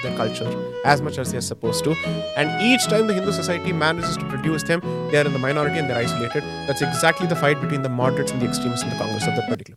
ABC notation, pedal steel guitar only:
X:1
M:4/4
L:1/16
Q:"Swing" 1/4=151
K:E
V:1 name="Pedal steel guitar"
z16 | z16 | z8 (3e2 c2 G2 c2 z2 | z16 |
z4 (3f2 e2 c2 (3f2 e2 c2 e3 z | z16 |]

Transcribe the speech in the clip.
their culture as much as they are supposed to. And each time the Hindu society manages to produce them, they are in the minority and they're isolated. That's exactly the fight between the moderates and the extremists in the Congress of that particular